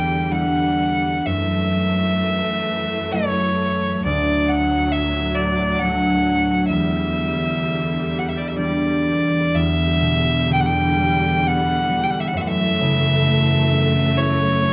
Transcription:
Already playing: E2 D3 G3 D4 G5
0.30 G3 D4 E4 F#5
1.25 F#2 E3 A3 E5
3.12 F#3 A3 E4 C#5
4.04 D2 A2 F#3 D5
4.49 F#5
4.92 E5
5.35 D5
5.79 F#3 A3 D4 F#5
6.68 E2 D3 G3 E5
8.19 F#5
8.29 E5
8.38 D5
8.48 E5
8.56 E3 G3 D4 D5
9.54 E2 D3 G3 E5
10.01 B2
10.50 D3 G5
10.60 F#5
10.66 G5
10.97 G3
11.44 B3 F#5
11.89 G3
12.04 G5
12.10 F#5
12.20 E5
12.28 F#5
12.33 F#2 E3 A3 E5
12.41 F#5
12.48 E5
12.81 C#3
13.27 A3
13.71 C#4
14.17 E4 C#5
14.62 C#4

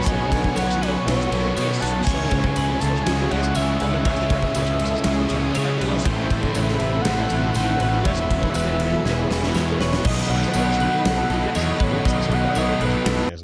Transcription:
Already playing: B4 C#5 F#5 C#6
0.05 B1 B2 F#3 B3 D#5 G#5, kick, ride
0.09 C#4 F#4
0.31 F#3 B3, kick, ride
0.44 kick
0.55 B1 B2 F#3 B3 C#4 F#4 C#5 F#5, ride, tambourine
0.81 F#3 B3 B4 C#5, ride
1.06 B1 B2 F#3 B3 C#4 A4, snare, ride
1.10 F#4
1.31 B1 F#3 B3, ride
1.35 B2
1.56 B2 F#3 B3 C#5, ride, tambourine
1.60 C#4 F#4
1.80 B1 B3 B4 A5, ride
1.86 F#3
2.03 C#2 G#4 C#5 E5 G#5, kick, crash
2.07 C#3 G#3 C#4 E4
2.31 C#2 G#3 C#4, kick, ride
2.44 kick
2.52 C#3 G#5, ride, tambourine
2.57 C#2 G#3 C#4 E4 B4
2.80 C#2 C#4 A4 A5, ride
2.84 G#3
3.03 C#2 C#3 G#4 G#5, snare, ride
3.08 G#3 C#4 E4
3.31 C#2 C#3 G#3 C#4 F#5, ride
3.55 C#2 C#3 G#3 C#4 C#5 E5, ride, tambourine
3.59 E4
3.80 C#2 G#3 C#4 B4, ride
4.04 C#2 C#3 G#3 C#4 C#5 E5 D#6, kick, ride
4.09 E4
4.30 G#3 C#4, kick, ride
4.42 kick
4.54 C#2 C#3 G#3 C#4 E4 B4, ride, tambourine
4.79 C#4 A4, ride
4.84 G#3
5.04 C#2 C#3 G#3 C#4 G#4, snare, ride
5.08 E4
5.29 C#2 C#3 G#3 C#4, ride
5.54 C#3 G#3 C#4 C#5, ride, tambourine
5.58 E4
5.80 B1 G#3 C#4 B4, ride
6.03 A1 A2 E3 A3 C4 A4 C5 B5, kick, ride
6.08 E4
6.29 A1 E3 A3, kick, ride
6.43 kick
6.53 A1 A2 E3 A3 C4 E4 B4, ride, tambourine
6.68 snare
6.77 A1 A3 E5, ride
6.82 E3 B4
7.01 A1 A2 E3 A3 F#5, snare, ride
7.06 C4 E4 A4
7.29 A1 E3 A3, ride
7.33 A2
7.54 A1 A2 E3 A3 C4 C5, ride, tambourine
7.58 E4
7.78 A1 E3 A3 B4, ride
8.03 E1 E2 B2 E3 G#3 G#4 B4 C#5 E5 B5, kick, ride
8.08 B3 E4
8.30 B2 E3, kick, ride
8.43 kick
8.54 E1 E2 B2 E3 G#3 B4, ride, tambourine
8.58 B3 E4
8.79 B2 E3 A4, ride
9.05 E1 E2 B2 E3 G#3 B3 G#4, snare
9.09 E4
9.30 E1 E2 B2 E3, snare
9.43 snare
9.54 E2 B2 E3 G#3 B3 C#5, snare, tambourine
9.58 E4
9.79 E1 E3 B4 C#5, snare
9.83 B2
9.93 snare
10.04 B1 B2 D#3 F#3 B3 A4 D#5 F#5 B5, kick, crash
10.08 D#4 A4
10.29 B1 D#4 A4 F#5, crash
10.33 F#3 B3
10.54 B1 B2 F#3 B3 D#4 C#5, tambourine, crash
10.58 A4
10.79 B3 B4 F#5, crash
10.84 F#3
11.05 B1 A4 F#5, snare, crash
11.29 B1 B3 D#4 A4, crash
11.34 F#3
11.54 E2 B2 D#3 F#3 B3 D#4 A4 C#5 D#5, tambourine, crash
11.79 A1 F#3 B3 D#4 A4 B4 C#5, kick, crash
12.03 B1 B2 D#3 F#3 B3 D#4 A4 D#5, kick, crash
12.09 D#5
12.28 B1 B3 D#4 A4, crash
12.32 F#3 B3 F#5
12.54 B1 B2 F#3 B3 D#4 C#5 D#5, tambourine, crash
12.58 A4
12.80 B1 F#3 B3 B4, crash
12.85 B4
13.05 B1 A4, snare, crash

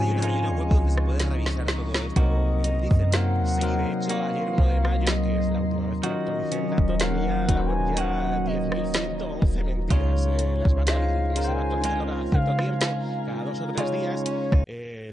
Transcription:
Already playing: G#2 C#3 F3 G#3 C4 C#4 D#4 F4 G#4 D#5 G#5 C6 C#6
0.22 G#3 D#4 F4 A#5, closed hi-hat
0.50 D#2
0.71 C#2, kick
0.97 cross-stick
1.20 snare, closed hi-hat
1.46 snare
1.68 snare
1.94 snare
2.16 C2 C3 F#3 A#3 C4 D#4 F#4 A#4 D#5 C6, kick, closed hi-hat
2.64 D#4, closed hi-hat
2.91 F#2, kick
3.12 F#3 A#3 C4 D#4 A#4 F#5, snare, closed hi-hat
3.40 D#2
3.61 F#3 A#3 C4 D#4 A#4, closed hi-hat
4.09 A#3 D#4 F#4 F5, closed hi-hat
4.58 C2, kick
4.85 cross-stick
5.07 D#5, snare, closed hi-hat
5.56 D#2
6.03 D#3 F#3 C#4 D#4 F4 F#4 A#4 D#5, closed hi-hat
6.52 C#4, closed hi-hat
6.78 D#1, kick
7.00 F#3 A#3 C#4 D#4 F#4 A#4 F#5, snare, closed hi-hat
7.27 F1
7.48 D#1 F#3 C#4 D#4 F#4 B4, kick, closed hi-hat
7.57 C5
7.66 G#5
7.97 A#3 C#4 F#4 F#5, closed hi-hat
8.47 D#5
8.72 cross-stick
8.94 snare, closed hi-hat
9.42 D#1, kick
9.90 C#2 C#3 G#3 C#4 D#4 F4 C#5 F5 G#5 C6, kick, closed hi-hat
10.39 closed hi-hat
10.65 C#2, kick
10.87 G#3 C#4 D#4 F4 C5 F5, snare, closed hi-hat
11.36 G#3 C#4 D#4 F4 A#4, closed hi-hat
11.44 C5 G5
11.53 G#5
11.84 G#3 C4 F4 G#5 A#5, closed hi-hat
12.32 C#3 F5, kick
12.59 cross-stick
12.81 snare, closed hi-hat
13.77 C#3 G#3 C#4 D#4 F4 C#5 C6, closed hi-hat
14.26 C#4, closed hi-hat
14.52 C#2 D#4, kick, cross-stick

